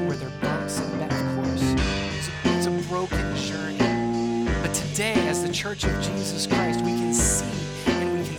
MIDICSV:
0, 0, Header, 1, 6, 480
1, 0, Start_track
1, 0, Tempo, 675676
1, 1262, Time_signature, 4, 2, 24, 8
1, 5952, End_track
2, 0, Start_track
2, 0, Title_t, "Electric slide guitar"
2, 0, Program_c, 0, 29
2, 0, Note_on_c, 0, 74, 90
2, 277, Note_off_c, 0, 74, 0
2, 5952, End_track
3, 0, Start_track
3, 0, Title_t, "Transistor combo organ"
3, 0, Program_c, 1, 18
3, 0, Note_on_c, 1, 50, 63
3, 0, Note_on_c, 1, 55, 56
3, 0, Note_on_c, 1, 62, 59
3, 0, Note_on_c, 1, 67, 58
3, 0, Note_on_c, 1, 69, 73
3, 1233, Note_off_c, 1, 55, 0
3, 1235, Note_off_c, 1, 69, 0
3, 1236, Note_off_c, 1, 67, 0
3, 1237, Note_off_c, 1, 50, 0
3, 1237, Note_off_c, 1, 62, 0
3, 5105, Note_on_c, 1, 50, 74
3, 5109, Note_on_c, 1, 67, 65
3, 5111, Note_on_c, 1, 59, 64
3, 5111, Note_on_c, 1, 71, 78
3, 5113, Note_on_c, 1, 55, 62
3, 5952, Note_off_c, 1, 50, 0
3, 5952, Note_off_c, 1, 55, 0
3, 5952, Note_off_c, 1, 59, 0
3, 5952, Note_off_c, 1, 67, 0
3, 5952, Note_off_c, 1, 71, 0
3, 5952, End_track
4, 0, Start_track
4, 0, Title_t, "Clean electric guitar"
4, 0, Program_c, 2, 27
4, 61, Note_on_c, 2, 43, 71
4, 254, Note_off_c, 2, 43, 0
4, 300, Note_on_c, 2, 43, 93
4, 773, Note_off_c, 2, 43, 0
4, 782, Note_on_c, 2, 41, 111
4, 1135, Note_off_c, 2, 41, 0
4, 1146, Note_on_c, 2, 48, 94
4, 1256, Note_off_c, 2, 48, 0
4, 1256, Note_on_c, 2, 43, 106
4, 1487, Note_off_c, 2, 43, 0
4, 1743, Note_on_c, 2, 53, 108
4, 1975, Note_off_c, 2, 53, 0
4, 1976, Note_on_c, 2, 43, 68
4, 2171, Note_off_c, 2, 43, 0
4, 2211, Note_on_c, 2, 43, 93
4, 2689, Note_off_c, 2, 43, 0
4, 2697, Note_on_c, 2, 46, 106
4, 3171, Note_on_c, 2, 43, 107
4, 3172, Note_off_c, 2, 46, 0
4, 3409, Note_off_c, 2, 43, 0
4, 3421, Note_on_c, 2, 43, 70
4, 3614, Note_off_c, 2, 43, 0
4, 3661, Note_on_c, 2, 53, 107
4, 3895, Note_off_c, 2, 53, 0
4, 3905, Note_on_c, 2, 43, 70
4, 4096, Note_off_c, 2, 43, 0
4, 4145, Note_on_c, 2, 43, 94
4, 4617, Note_off_c, 2, 43, 0
4, 4623, Note_on_c, 2, 46, 107
4, 5097, Note_off_c, 2, 46, 0
4, 5110, Note_on_c, 2, 43, 106
4, 5340, Note_off_c, 2, 43, 0
4, 5349, Note_on_c, 2, 43, 67
4, 5539, Note_off_c, 2, 43, 0
4, 5585, Note_on_c, 2, 53, 99
4, 5818, Note_off_c, 2, 53, 0
4, 5826, Note_on_c, 2, 43, 65
4, 5952, Note_off_c, 2, 43, 0
4, 5952, End_track
5, 0, Start_track
5, 0, Title_t, "Fingered electric bass"
5, 0, Program_c, 3, 33
5, 58, Note_on_c, 3, 31, 85
5, 284, Note_off_c, 3, 31, 0
5, 301, Note_on_c, 3, 31, 91
5, 753, Note_off_c, 3, 31, 0
5, 775, Note_on_c, 3, 29, 97
5, 1113, Note_off_c, 3, 29, 0
5, 1138, Note_on_c, 3, 36, 90
5, 1251, Note_off_c, 3, 36, 0
5, 1259, Note_on_c, 3, 31, 93
5, 1483, Note_off_c, 3, 31, 0
5, 1496, Note_on_c, 3, 31, 77
5, 1721, Note_off_c, 3, 31, 0
5, 1734, Note_on_c, 3, 41, 98
5, 1961, Note_off_c, 3, 41, 0
5, 1968, Note_on_c, 3, 31, 78
5, 2198, Note_off_c, 3, 31, 0
5, 2218, Note_on_c, 3, 31, 90
5, 2671, Note_off_c, 3, 31, 0
5, 2695, Note_on_c, 3, 34, 86
5, 3150, Note_off_c, 3, 34, 0
5, 3179, Note_on_c, 3, 31, 97
5, 3404, Note_off_c, 3, 31, 0
5, 3422, Note_on_c, 3, 31, 82
5, 3646, Note_off_c, 3, 31, 0
5, 3661, Note_on_c, 3, 41, 94
5, 3885, Note_off_c, 3, 41, 0
5, 3896, Note_on_c, 3, 31, 77
5, 4123, Note_off_c, 3, 31, 0
5, 4140, Note_on_c, 3, 31, 96
5, 4594, Note_off_c, 3, 31, 0
5, 4620, Note_on_c, 3, 34, 98
5, 5074, Note_off_c, 3, 34, 0
5, 5103, Note_on_c, 3, 31, 93
5, 5327, Note_off_c, 3, 31, 0
5, 5342, Note_on_c, 3, 31, 81
5, 5567, Note_off_c, 3, 31, 0
5, 5586, Note_on_c, 3, 41, 95
5, 5809, Note_off_c, 3, 41, 0
5, 5830, Note_on_c, 3, 31, 84
5, 5952, Note_off_c, 3, 31, 0
5, 5952, End_track
6, 0, Start_track
6, 0, Title_t, "Drums"
6, 68, Note_on_c, 9, 54, 73
6, 139, Note_off_c, 9, 54, 0
6, 179, Note_on_c, 9, 54, 30
6, 250, Note_off_c, 9, 54, 0
6, 303, Note_on_c, 9, 38, 56
6, 307, Note_on_c, 9, 54, 28
6, 374, Note_off_c, 9, 38, 0
6, 378, Note_off_c, 9, 54, 0
6, 428, Note_on_c, 9, 54, 29
6, 499, Note_off_c, 9, 54, 0
6, 542, Note_on_c, 9, 48, 77
6, 548, Note_on_c, 9, 54, 82
6, 613, Note_off_c, 9, 48, 0
6, 619, Note_off_c, 9, 54, 0
6, 660, Note_on_c, 9, 48, 69
6, 731, Note_off_c, 9, 48, 0
6, 782, Note_on_c, 9, 47, 85
6, 785, Note_on_c, 9, 54, 107
6, 853, Note_off_c, 9, 47, 0
6, 856, Note_off_c, 9, 54, 0
6, 905, Note_on_c, 9, 54, 29
6, 976, Note_off_c, 9, 54, 0
6, 1018, Note_on_c, 9, 43, 95
6, 1025, Note_on_c, 9, 54, 73
6, 1089, Note_off_c, 9, 43, 0
6, 1097, Note_off_c, 9, 54, 0
6, 1141, Note_on_c, 9, 43, 84
6, 1142, Note_on_c, 9, 54, 31
6, 1212, Note_off_c, 9, 43, 0
6, 1213, Note_off_c, 9, 54, 0
6, 1256, Note_on_c, 9, 54, 28
6, 1259, Note_on_c, 9, 36, 111
6, 1260, Note_on_c, 9, 49, 127
6, 1327, Note_off_c, 9, 54, 0
6, 1330, Note_off_c, 9, 36, 0
6, 1331, Note_off_c, 9, 49, 0
6, 1494, Note_on_c, 9, 54, 71
6, 1502, Note_on_c, 9, 46, 61
6, 1565, Note_off_c, 9, 54, 0
6, 1573, Note_off_c, 9, 46, 0
6, 1738, Note_on_c, 9, 46, 79
6, 1738, Note_on_c, 9, 54, 95
6, 1742, Note_on_c, 9, 38, 103
6, 1809, Note_off_c, 9, 46, 0
6, 1809, Note_off_c, 9, 54, 0
6, 1813, Note_off_c, 9, 38, 0
6, 1976, Note_on_c, 9, 46, 60
6, 2047, Note_off_c, 9, 46, 0
6, 2218, Note_on_c, 9, 36, 98
6, 2218, Note_on_c, 9, 46, 73
6, 2220, Note_on_c, 9, 54, 73
6, 2289, Note_off_c, 9, 36, 0
6, 2289, Note_off_c, 9, 46, 0
6, 2291, Note_off_c, 9, 54, 0
6, 2342, Note_on_c, 9, 38, 32
6, 2413, Note_off_c, 9, 38, 0
6, 2455, Note_on_c, 9, 46, 62
6, 2461, Note_on_c, 9, 54, 82
6, 2526, Note_off_c, 9, 46, 0
6, 2533, Note_off_c, 9, 54, 0
6, 2695, Note_on_c, 9, 54, 103
6, 2696, Note_on_c, 9, 46, 82
6, 2700, Note_on_c, 9, 38, 122
6, 2766, Note_off_c, 9, 54, 0
6, 2767, Note_off_c, 9, 46, 0
6, 2771, Note_off_c, 9, 38, 0
6, 2938, Note_on_c, 9, 46, 59
6, 2938, Note_on_c, 9, 54, 69
6, 3009, Note_off_c, 9, 46, 0
6, 3009, Note_off_c, 9, 54, 0
6, 3178, Note_on_c, 9, 36, 109
6, 3178, Note_on_c, 9, 46, 81
6, 3181, Note_on_c, 9, 54, 30
6, 3249, Note_off_c, 9, 36, 0
6, 3249, Note_off_c, 9, 46, 0
6, 3252, Note_off_c, 9, 54, 0
6, 3416, Note_on_c, 9, 54, 72
6, 3420, Note_on_c, 9, 46, 54
6, 3487, Note_off_c, 9, 54, 0
6, 3491, Note_off_c, 9, 46, 0
6, 3657, Note_on_c, 9, 46, 73
6, 3657, Note_on_c, 9, 54, 102
6, 3660, Note_on_c, 9, 38, 106
6, 3728, Note_off_c, 9, 46, 0
6, 3728, Note_off_c, 9, 54, 0
6, 3731, Note_off_c, 9, 38, 0
6, 3903, Note_on_c, 9, 46, 59
6, 3974, Note_off_c, 9, 46, 0
6, 4141, Note_on_c, 9, 36, 100
6, 4141, Note_on_c, 9, 54, 71
6, 4142, Note_on_c, 9, 46, 68
6, 4212, Note_off_c, 9, 36, 0
6, 4212, Note_off_c, 9, 54, 0
6, 4213, Note_off_c, 9, 46, 0
6, 4267, Note_on_c, 9, 38, 31
6, 4338, Note_off_c, 9, 38, 0
6, 4382, Note_on_c, 9, 46, 54
6, 4382, Note_on_c, 9, 54, 80
6, 4453, Note_off_c, 9, 46, 0
6, 4453, Note_off_c, 9, 54, 0
6, 4618, Note_on_c, 9, 54, 97
6, 4626, Note_on_c, 9, 46, 78
6, 4629, Note_on_c, 9, 38, 116
6, 4689, Note_off_c, 9, 54, 0
6, 4697, Note_off_c, 9, 46, 0
6, 4701, Note_off_c, 9, 38, 0
6, 4860, Note_on_c, 9, 54, 68
6, 4866, Note_on_c, 9, 46, 56
6, 4932, Note_off_c, 9, 54, 0
6, 4937, Note_off_c, 9, 46, 0
6, 5105, Note_on_c, 9, 54, 26
6, 5106, Note_on_c, 9, 36, 112
6, 5109, Note_on_c, 9, 46, 87
6, 5176, Note_off_c, 9, 54, 0
6, 5177, Note_off_c, 9, 36, 0
6, 5180, Note_off_c, 9, 46, 0
6, 5347, Note_on_c, 9, 54, 63
6, 5350, Note_on_c, 9, 46, 59
6, 5418, Note_off_c, 9, 54, 0
6, 5421, Note_off_c, 9, 46, 0
6, 5591, Note_on_c, 9, 46, 76
6, 5591, Note_on_c, 9, 54, 91
6, 5594, Note_on_c, 9, 38, 103
6, 5662, Note_off_c, 9, 46, 0
6, 5662, Note_off_c, 9, 54, 0
6, 5665, Note_off_c, 9, 38, 0
6, 5830, Note_on_c, 9, 46, 60
6, 5901, Note_off_c, 9, 46, 0
6, 5952, End_track
0, 0, End_of_file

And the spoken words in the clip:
Were there bumps and ba- of course, it was a, it's a broken journey. But today, as the church of Jesus Christ, we can see and we can